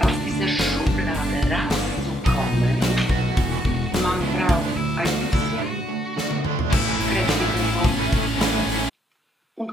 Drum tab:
CC |----------------|----------------|----------------|x---------------|
HH |o---o---o---o---|o---o---o---o---|o---o-----------|--o-o-o-o-o-o-o-|
SD |----o-------o---|----o-------o---|----o-------o---|----o-------o---|
T1 |----------------|----------------|-------------o--|----------------|
T2 |----------------|----------------|--------------o-|----------------|
FT |----------------|----------------|---------------o|----------------|
BD |o-----o---o-----|o-----o-o-o-----|o-----o---------|o-------o-o-----|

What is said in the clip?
aus dieser Schublade rauszukommen, man braucht ein bisschen kräftige Worte und